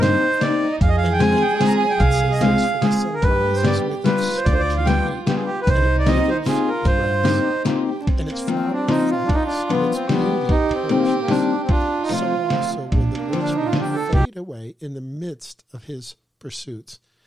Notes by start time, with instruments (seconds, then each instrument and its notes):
Already playing: upright bass G2, violin D#4
0.01 steel-string acoustic guitar A#3 C4 D#4 G4, accordion C5, snare, closed hi-hat
0.41 steel-string acoustic guitar A#3 C4 D#4 G4, accordion D5, snare, closed hi-hat
0.72 accordion D#5
0.81 upright bass F2, violin G#4, accordion F5, kick, closed hi-hat
0.88 accordion D#5
0.97 accordion F5
1.12 accordion G5
1.19 steel-string acoustic guitar G#3 C4 F4 G#4, accordion G#5, snare, closed hi-hat
1.41 accordion G5
1.60 steel-string acoustic guitar G#3 C4 F4 G#4, accordion G#5, snare, closed hi-hat
1.67 accordion A#5
1.77 accordion G#5
1.90 accordion G5
1.99 upright bass C2, accordion F5, kick, closed hi-hat
2.32 accordion D#5
2.41 steel-string acoustic guitar G#3 C4 F4 G#4, accordion F5, snare, closed hi-hat
2.81 steel-string acoustic guitar G#3 C4 F4 G#4, accordion G#4, snare, closed hi-hat
3.14 accordion A#4
3.22 upright bass G2, violin G4, accordion B4, kick, closed hi-hat
3.55 accordion C5
3.63 steel-string acoustic guitar G3 B3 D4 G4, accordion D5, snare, closed hi-hat
4.04 steel-string acoustic guitar G3 B3 D4 G4, violin F4, accordion B4, snare, closed hi-hat
4.36 accordion C5
4.45 upright bass D2, accordion D5, kick, closed hi-hat
4.53 accordion C5
4.59 accordion D5
4.77 accordion F5
4.86 steel-string acoustic guitar G3 B3 D4 G4, accordion G5, snare, closed hi-hat
5.26 steel-string acoustic guitar G3 B3 D4 G4, accordion G4, snare, closed hi-hat
5.36 accordion G#4
5.45 accordion G4
5.60 violin F4, accordion B4
5.67 upright bass C2, violin D#4, accordion C5, kick, closed hi-hat
5.99 accordion D5
6.06 steel-string acoustic guitar A#3 C4 D#4 G4, accordion D#5, snare, closed hi-hat
6.29 accordion C5
6.45 steel-string acoustic guitar A#3 C4 D#4 G4, violin F4, accordion G#4, snare, closed hi-hat
6.68 accordion A#4
6.85 upright bass G2, accordion C5, kick, closed hi-hat
7.23 steel-string acoustic guitar A#3 C4 D#4 G4, violin D#4, snare, closed hi-hat
7.65 steel-string acoustic guitar A#3 C4 D#4 G4, violin F4, snare, closed hi-hat
7.88 violin G4
8.02 violin D4
8.07 violin C4, kick, ride
8.30 accordion A#3, ride
8.47 steel-string acoustic guitar F3 A#3 C4 F4, accordion C4, ride
8.73 accordion D4
8.88 steel-string acoustic guitar F3 A#3 C4 F4, accordion D#4, snare, ride
9.11 accordion F4
9.27 accordion D4, kick, ride
9.31 accordion D#4, violin F4
9.46 accordion D4
9.69 steel-string acoustic guitar F3 G3 B3 D4, accordion B3, ride
9.93 accordion C4
10.08 steel-string acoustic guitar F3 G3 B3 D4, accordion B3, violin G4, snare, ride
10.48 accordion D#4, violin G4, kick, ride
10.71 accordion C4, ride
10.89 steel-string acoustic guitar D#3 G3 A#3 C4, accordion C4, ride
10.98 accordion A#3
11.05 accordion C4
11.21 accordion A#3
11.28 steel-string acoustic guitar D#3 G3 A#3 C4, accordion D4, snare, ride
11.63 accordion C4
11.69 accordion D4, violin F4, kick, ride
12.04 accordion D#4
12.09 steel-string acoustic guitar C3 F3 A3 C4, accordion F4, ride
12.50 steel-string acoustic guitar C3 F3 A3 C4, snare, ride
12.91 upright bass A#1, violin D4, kick, ride
13.15 accordion A#3, ride
13.28 accordion C4
13.32 steel-string acoustic guitar D3 F3 A#3 D4, ride
13.41 accordion D4
13.56 accordion D#4
13.66 accordion F4
13.72 steel-string acoustic guitar D3 F3 A#3 D4, snare, ride
13.80 accordion G4
13.95 accordion A4
14.13 upright bass C2, violin D#4, accordion G4, kick, ride